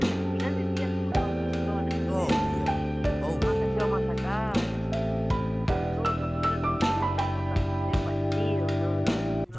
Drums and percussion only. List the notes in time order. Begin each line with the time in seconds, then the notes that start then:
0.01 snare, ride
0.40 ride
0.76 ride
1.14 kick, ride
1.53 ride
1.91 ride
2.29 snare, ride
2.66 ride
3.04 kick, ride
3.42 kick, snare, ride
3.80 ride
4.17 ride
4.54 snare, ride
4.93 ride
5.30 kick, ride
5.68 kick, ride
6.05 ride
6.43 ride
6.81 snare, ride
7.19 ride
7.56 kick, ride
7.94 kick, snare, ride
8.32 ride
8.68 ride
9.06 snare, ride